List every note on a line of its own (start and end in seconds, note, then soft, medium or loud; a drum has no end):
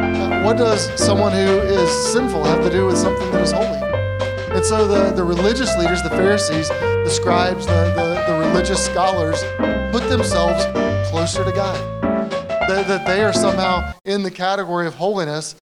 0.00 0.39 F1 medium
0.00 0.64 F3 medium
0.00 0.64 A3 medium
0.00 0.64 C4 medium
0.00 0.65 E4 medium
0.00 0.32 G5 medium
0.14 snare medium
0.14 hi-hat pedal soft
0.31 0.42 F5 medium
0.42 0.85 A1 medium
0.42 0.70 E5 medium
0.42 brush sweep soft
0.71 0.99 C5 medium
0.71 snare medium
0.71 hi-hat pedal medium
0.88 0.98 D2 medium
0.88 snare soft
0.99 1.55 G1 medium
0.99 1.15 F3 soft
0.99 1.16 A3 soft
0.99 1.16 B3 soft
0.99 1.16 D4 medium
0.99 1.06 D5 medium
0.99 brush sweep soft
1.19 1.45 E5 medium
1.29 snare medium
1.29 hi-hat pedal soft
1.46 1.74 D5 medium
1.46 snare medium
1.46 ride medium
1.57 2.13 D2 medium
1.57 brush sweep soft
1.76 2.06 B4 medium
1.86 snare medium
1.86 hi-hat pedal medium
2.04 2.17 A4 medium
2.04 snare soft
2.16 2.72 C2 medium
2.16 2.45 G4 medium
2.16 brush sweep soft
2.44 2.60 E3 medium
2.44 2.60 G3 medium
2.44 2.61 A#3 medium
2.44 2.61 D4 medium
2.44 snare medium
2.44 hi-hat pedal soft
2.48 2.64 A#4 medium
2.61 snare soft
2.66 2.76 C5 medium
2.73 3.00 G1 medium
2.73 brush sweep soft
2.77 3.04 B4 medium
2.91 3.02 F3 medium
2.91 3.02 A3 medium
2.91 3.02 B3 medium
2.91 3.03 D4 medium
3.03 3.30 C#2 medium
3.03 3.34 B4 medium
3.03 hi-hat pedal medium
3.20 snare medium
3.31 3.87 C2 medium
3.31 3.47 E3 soft
3.31 3.47 G3 soft
3.31 3.47 A#3 soft
3.31 3.48 D4 medium
3.31 3.51 D5 medium
3.31 brush sweep soft
3.31 kick medium
3.31 crash medium
3.53 3.78 E5 medium
3.61 snare medium
3.61 hi-hat pedal medium
3.82 3.91 D5 medium
3.89 4.45 G1 medium
3.89 brush sweep soft
3.93 4.19 C5 medium
4.19 4.50 C5 medium
4.19 snare medium
4.19 hi-hat pedal medium
4.37 snare soft
4.47 5.03 F1 medium
4.47 5.33 A4 medium
4.47 brush sweep soft
4.78 snare soft
4.78 hi-hat pedal soft
4.94 5.05 G3 medium
4.94 5.05 A3 medium
4.94 5.05 C4 medium
4.94 5.05 D#4 medium
4.94 snare soft
5.06 5.61 C2 medium
5.06 brush sweep soft
5.36 5.67 C5 medium
5.36 snare medium
5.36 hi-hat pedal soft
5.64 6.07 C2 medium
5.64 5.82 E5 medium
5.64 brush sweep soft
5.85 6.13 F5 medium
5.94 snare soft
5.94 hi-hat pedal soft
6.10 6.21 A#1 medium
6.10 6.21 G3 medium
6.10 6.21 A#3 medium
6.10 6.22 D4 soft
6.10 6.22 E4 medium
6.10 6.24 E5 medium
6.10 snare soft
6.22 6.49 G1 medium
6.22 6.51 D5 medium
6.22 brush sweep soft
6.52 6.79 F1 medium
6.52 6.70 D5 medium
6.52 snare medium
6.52 hi-hat pedal medium
6.69 6.82 C5 medium
6.69 snare soft
6.80 7.23 G1 medium
6.80 7.64 A#4 medium
6.80 brush sweep soft
7.09 snare soft
7.09 hi-hat pedal soft
7.26 7.37 G2 medium
7.26 7.37 G3 medium
7.26 7.37 A#3 medium
7.26 7.38 D4 medium
7.26 7.38 E4 medium
7.38 7.65 C2 medium
7.38 brush sweep medium
7.67 7.94 F#2 medium
7.67 7.95 D5 medium
7.67 snare medium
7.67 hi-hat pedal medium
7.84 snare soft
7.96 8.23 F2 medium
7.96 8.15 G5 medium
7.96 brush sweep soft
8.14 8.45 D#5 medium
8.14 kick medium
8.14 ride medium
8.26 8.53 E2 medium
8.26 hi-hat pedal soft
8.42 8.53 G3 medium
8.42 8.53 A3 medium
8.42 8.54 C4 medium
8.42 8.54 D#4 medium
8.42 8.55 D5 medium
8.42 snare soft
8.53 8.97 C2 medium
8.53 8.71 C5 medium
8.53 brush sweep soft
8.75 9.01 C5 medium
8.84 snare medium
8.84 hi-hat pedal medium
9.02 9.32 D5 medium
9.02 muted upright bass stroke soft
9.13 9.68 F#1 medium
9.13 brush sweep soft
9.33 9.59 C5 medium
9.42 snare medium
9.42 hi-hat pedal soft
9.59 9.69 G#3 medium
9.59 9.69 A3 medium
9.59 9.70 C4 medium
9.59 9.70 D#4 medium
9.63 10.03 C5 medium
9.70 10.06 C2 medium
9.70 brush sweep soft
10.00 10.17 A4 medium
10.00 snare medium
10.00 hi-hat pedal medium
10.09 10.17 F#2 medium
10.17 10.27 G2 medium
10.17 10.24 C5 medium
10.17 snare soft
10.28 10.83 C2 medium
10.28 10.47 D5 medium
10.28 brush sweep soft
10.48 10.59 E5 medium
10.58 10.64 D5 medium
10.58 snare soft
10.58 hi-hat pedal soft
10.75 10.85 G3 medium
10.75 10.85 A#3 medium
10.75 10.86 D4 medium
10.75 10.86 E4 medium
10.75 11.03 D5 medium
10.75 kick medium
10.75 ride medium
10.87 11.29 G1 medium
10.87 brush sweep soft
11.16 11.22 E5 medium
11.16 snare medium
11.16 hi-hat pedal medium
11.33 11.44 G#1 medium
11.33 12.29 C#5 medium
11.33 kick soft
11.33 snare soft
11.44 11.99 A1 medium
11.44 brush sweep soft
11.54 snare soft
11.64 snare soft
11.74 snare medium
11.74 hi-hat pedal medium
12.02 12.45 E2 medium
12.02 12.18 G3 medium
12.02 12.18 A3 medium
12.02 12.18 C#4 medium
12.02 12.18 E4 medium
12.02 brush sweep soft
12.31 12.37 C#5 medium
12.31 snare medium
12.31 hi-hat pedal medium
12.49 12.61 E5 medium
12.49 muted upright bass stroke soft
12.49 snare soft
12.61 13.15 D2 medium
12.61 12.66 F5 medium
12.61 brush sweep soft
12.77 13.07 G5 medium
12.77 snare medium
12.77 ride medium
12.90 hi-hat pedal soft
13.06 13.11 F5 medium
13.06 kick medium
13.17 13.45 A1 medium
13.17 13.45 E5 medium
13.17 brush sweep soft
13.35 13.45 F3 medium
13.35 13.45 A3 medium
13.35 13.46 C4 medium
13.35 13.46 E4 medium
13.47 13.74 C2 medium
13.47 13.53 D5 medium
13.47 snare medium
13.47 hi-hat pedal medium
13.63 13.92 F5 medium
13.76 13.92 D2 medium
13.76 brush sweep soft